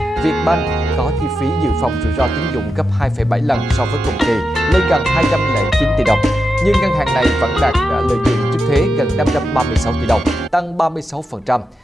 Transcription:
0.00 0.15 D#2 medium
0.00 1.14 G#4 medium
0.16 0.63 D#2 medium
0.16 0.94 C4 medium
0.16 0.94 F4 medium
0.16 0.94 F#4 medium
0.16 0.95 A#4 medium
0.51 0.83 D#5 medium
0.67 0.98 D#2 medium
0.85 1.17 A#4 medium
1.01 1.16 C2 medium
1.18 1.64 F2 medium
1.18 1.35 G#4 medium
1.36 1.85 G#4 medium
1.69 2.00 D#2 medium
1.86 2.18 D#4 medium
2.02 2.18 D#2 medium
2.18 2.65 D#2 medium
2.18 2.27 F#3 medium
2.18 2.26 A#3 medium
2.18 2.49 C#4 medium
2.18 2.68 D#4 medium
2.18 2.50 F4 medium
2.18 2.50 G4 medium
2.18 2.50 C5 medium
2.69 3.00 G2 medium
3.03 3.18 A#2 medium
3.19 3.51 A#2 medium
3.53 3.69 A#2 medium
3.53 4.18 C4 medium
3.53 4.18 F4 medium
3.53 4.19 F#4 medium
3.53 4.19 G#4 medium
3.70 4.01 G#1 medium
3.70 kick loud
3.70 closed hi-hat medium
4.04 4.20 D#2 medium
4.04 snare soft
4.04 closed hi-hat medium
4.21 4.68 D#2 medium
4.21 4.56 A#4 medium
4.21 snare loud
4.21 closed hi-hat medium
4.54 5.02 C4 medium
4.54 5.02 F4 medium
4.54 5.02 F#4 medium
4.54 4.71 A4 medium
4.54 5.03 A#4 medium
4.54 closed hi-hat medium
4.72 5.03 D#2 medium
4.72 5.08 A#4 medium
4.72 kick loud
4.72 closed hi-hat medium
5.04 5.21 C2 medium
5.04 5.69 C4 medium
5.04 5.69 F4 medium
5.04 5.70 F#4 medium
5.04 5.70 A#4 medium
5.04 5.69 C5 loud
5.04 closed hi-hat medium
5.22 5.69 G#1 medium
5.22 snare loud
5.22 closed hi-hat medium
5.57 closed hi-hat medium
5.72 6.04 G#1 medium
5.72 6.05 D#5 loud
5.72 kick loud
5.72 closed hi-hat medium
6.06 6.22 G#1 medium
6.06 6.73 C5 loud
6.06 closed hi-hat medium
6.23 6.70 G#1 medium
6.23 snare loud
6.23 closed hi-hat medium
6.58 closed hi-hat medium
6.74 7.05 C2 medium
6.74 7.06 C5 medium
6.74 kick loud
6.74 closed hi-hat medium
7.07 7.23 D#2 medium
7.07 7.71 C4 medium
7.07 7.71 F4 medium
7.07 7.72 F#4 medium
7.07 7.21 A#4 medium
7.07 7.72 A#4 medium
7.07 closed hi-hat medium
7.22 7.55 D#2 medium
7.22 7.58 A#4 medium
7.22 snare loud
7.22 closed hi-hat medium
7.57 7.73 D#2 medium
7.57 7.74 G#4 medium
7.57 closed hi-hat medium
7.74 8.06 D#2 medium
7.74 9.21 G4 medium
7.74 kick loud
7.74 closed hi-hat medium
8.08 8.23 A#2 medium
8.08 closed hi-hat medium
8.24 8.71 A#2 medium
8.24 8.55 C#4 medium
8.24 8.55 F4 medium
8.24 8.55 G4 medium
8.24 8.55 C5 medium
8.24 snare loud
8.24 closed hi-hat medium
8.59 9.08 A#4 loud
8.59 closed hi-hat medium
8.76 9.06 A#2 medium
8.76 kick loud
8.76 closed hi-hat medium
9.09 9.24 G2 medium
9.09 9.25 A#4 medium
9.09 closed hi-hat medium
9.25 9.72 D#2 medium
9.25 9.42 F#4 medium
9.25 snare loud
9.25 closed hi-hat medium
9.44 9.70 D#4 medium
9.58 10.22 C#4 medium
9.58 10.22 F4 medium
9.58 10.23 G4 medium
9.58 10.23 C#5 medium
9.58 closed hi-hat medium
9.76 10.07 D#2 medium
9.76 kick loud
9.76 closed hi-hat medium
10.08 10.24 D#2 medium
10.08 snare soft
10.08 closed hi-hat medium
10.25 10.48 D#2 medium
10.25 10.48 C#4 medium
10.25 10.48 F4 medium
10.25 10.48 G4 medium
10.25 10.48 C5 medium
10.25 snare loud
10.25 closed hi-hat medium

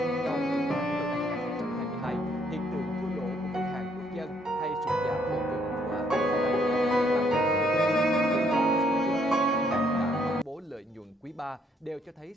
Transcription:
0.00 0.66 G#1 medium
0.00 0.53 E3 soft
0.00 0.28 B3 medium
0.26 0.66 G#3 soft
0.26 0.66 B3 soft
0.26 0.71 C#4 medium
0.70 2.02 A#1 medium
0.70 1.37 D4 medium
1.15 1.87 F3 soft
1.35 1.61 B3 medium
1.59 2.03 G#3 soft
1.59 2.06 A#3 medium
1.59 2.03 A#3 soft
2.02 4.83 D#2 soft
2.02 4.83 D#3 soft
2.02 4.84 F#3 soft
2.06 4.42 F#3 medium
2.06 4.85 A#3 soft
3.54 4.42 F#4 medium
3.54 4.46 F#5 medium
4.45 4.86 A#4 medium
4.45 4.88 A#5 medium
4.87 7.29 G#1 medium
4.87 6.09 B4 medium
4.87 6.12 B5 loud
5.10 5.42 D#2 medium
5.31 5.63 D#3 medium
5.51 5.84 G#3 medium
5.71 6.04 B3 medium
5.92 6.25 D#4 medium
6.10 7.35 B3 medium
6.10 6.45 G#4 medium
6.10 6.88 C#5 medium
6.10 6.92 C#6 loud
6.33 6.65 D#4 medium
6.53 6.85 G#4 medium
6.73 7.05 D#4 medium
6.91 7.24 B3 medium
6.91 7.29 B4 medium
6.91 7.31 B5 medium
7.12 7.32 G#3 medium
7.31 9.68 G#1 medium
7.31 8.54 D#4 medium
7.31 8.48 A#4 medium
7.31 8.49 A#5 loud
7.53 7.85 G#2 soft
7.73 8.04 E3 medium
7.92 8.24 A#3 medium
8.12 8.44 C#4 medium
8.31 8.64 E4 medium
8.51 8.85 C#4 medium
8.51 9.75 C#4 medium
8.51 9.28 A#4 medium
8.51 9.32 A#5 loud
8.73 9.05 A#3 medium
8.92 9.24 C#4 medium
9.13 9.45 E4 medium
9.31 9.65 C#4 medium
9.31 9.69 C#5 medium
9.31 9.72 C#6 loud
9.52 9.72 A#3 medium
9.71 10.42 G1 medium
9.71 10.14 A#3 medium
9.71 10.42 D#5 medium
9.71 10.42 D#6 loud
9.92 10.24 G2 soft
10.12 10.42 D#3 medium
10.12 10.42 B3 medium
10.32 10.42 A#3 medium

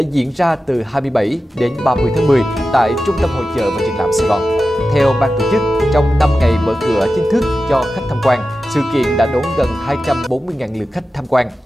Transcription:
1.57 1.77 C#5 loud
1.78 1.96 B4 medium
1.96 2.53 A1 loud
1.96 2.16 A4 medium
2.16 2.56 E4 medium
2.16 2.23 G#4 medium
2.39 2.58 E4 medium
2.57 3.13 E2 medium
2.57 3.20 E4 medium
2.57 2.96 G#4 medium
2.97 3.17 C#5 medium
3.17 4.12 E2 medium
3.17 3.57 E4 medium
3.17 3.59 G#4 medium
3.58 3.77 E4 medium
3.58 3.79 B4 medium
3.78 4.18 A4 medium
3.78 4.17 B4 medium
4.18 4.75 E2 medium
4.18 4.58 E4 medium
4.18 4.59 A4 medium
4.59 4.75 G#4 medium
4.59 4.98 B4 medium
4.78 5.74 A1 medium
4.78 4.98 C#5 medium
5.00 5.39 C#4 medium
5.00 5.40 B4 medium
5.40 5.79 E4 medium
5.40 5.81 A4 medium
5.79 6.36 C#2 medium
5.79 6.19 G#4 medium
5.79 6.18 G#4 medium
6.20 6.61 E4 medium
6.20 6.40 C#5 medium
6.40 7.35 E2 medium
6.40 6.79 E4 medium
6.62 6.67 E4 medium
6.81 7.00 E4 medium
6.81 7.98 A4 medium
7.01 7.40 B4 medium
7.41 7.98 B1 medium
7.41 7.81 E4 medium
7.82 8.21 B4 medium
8.02 8.97 A1 medium
8.23 8.62 C#4 medium
8.63 9.02 E4 medium
9.02 9.59 E2 medium
9.02 9.42 G#4 medium
9.43 9.63 C#5 medium
9.63 10.27 E2 medium
9.63 10.03 E4 medium
10.04 10.23 E4 medium

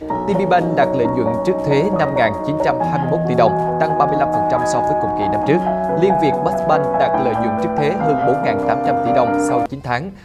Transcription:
0.00 0.12 B3 soft
0.00 0.12 D#4 soft
0.00 0.12 A#4 soft
0.00 0.12 D#5 soft
0.00 0.12 F#5 soft
0.10 2.74 B1 soft
0.10 0.33 A#5 soft
0.35 0.54 C#5 soft
0.35 0.54 A#5 soft
0.57 1.29 F#2 soft
0.57 0.93 D#4 soft
0.82 1.01 C#5 soft
0.82 1.01 A#5 soft
1.05 1.75 C#4 soft
1.05 1.26 A#5 soft
1.26 1.45 C#5 soft
1.26 1.46 A#5 soft
1.50 2.20 D#4 soft
1.71 1.90 C#5 soft
1.71 1.91 A#5 soft
1.93 2.14 C#5 soft
1.93 2.75 C#6 soft
1.93 2.76 D#6 soft
2.00 2.78 A#6 soft
2.16 2.34 C#5 soft
2.16 2.34 A#5 soft
2.38 2.71 D#4 soft
2.60 2.78 C#5 soft
2.60 2.78 A#5 soft
2.80 5.39 E2 soft
2.80 3.01 G#5 soft
3.02 3.21 D#5 soft
3.02 3.21 G#5 soft
3.25 3.94 B2 soft
3.25 3.59 F#4 soft
3.46 3.65 D#5 soft
3.46 3.65 G#5 soft
3.67 4.37 B3 soft
3.67 3.88 G#5 soft
3.90 4.09 D#5 soft
3.90 4.09 G#5 soft
4.12 4.81 D#4 soft
4.12 4.46 F#4 soft
4.34 4.53 D#5 soft
4.34 4.53 G#5 soft
4.55 4.76 D#5 soft
4.55 5.38 B5 soft
4.55 5.40 D#6 soft
4.61 5.41 G#6 soft
4.77 4.96 D#5 soft
4.77 4.96 G#5 soft
5.00 5.43 D#4 soft
5.00 5.34 F#4 soft
5.22 5.41 D#5 soft
5.22 5.41 G#5 soft
5.43 7.09 F#2 soft
5.43 5.65 G#5 soft
5.66 5.85 E5 soft
5.66 5.85 G#5 soft
5.88 6.55 C#3 soft
5.88 6.21 B4 soft
6.10 6.27 E5 soft
6.10 6.28 G#5 soft
6.31 6.97 B3 soft
6.31 6.52 G#5 soft
6.53 6.70 E5 soft
6.53 6.70 G#5 soft
6.73 7.14 C#4 soft
6.73 7.05 B4 soft
6.94 7.12 E5 soft
6.94 7.12 G#5 soft
7.14 7.96 A2 medium
7.14 7.34 G5 medium
7.35 7.54 D5 soft
7.35 7.54 G5 soft
7.57 7.90 B4 soft
7.78 7.96 D5 soft
7.78 7.96 G5 soft
7.99 9.65 C2 medium
7.99 8.20 F5 medium
8.22 8.40 D5 soft
8.22 8.40 F5 soft
8.42 9.10 G2 soft
8.42 8.76 A#4 soft
8.63 8.82 D5 soft
8.63 8.82 F5 soft
8.85 9.53 A#3 soft
8.85 9.05 F5 medium
9.06 9.25 D5 soft
9.06 9.25 F5 soft
9.27 9.66 D4 soft
9.27 9.61 A#4 medium
9.49 9.66 D5 soft
9.49 9.66 F5 medium

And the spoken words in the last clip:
TPBank đạt lợi nhuận trước thuế 5.921 tỷ đồng, tăng 35% so với cùng kỳ năm trước. Liên Việt Postbank đạt lợi nhuận trước thuế hơn 4.800 tỷ đồng sau 9 tháng,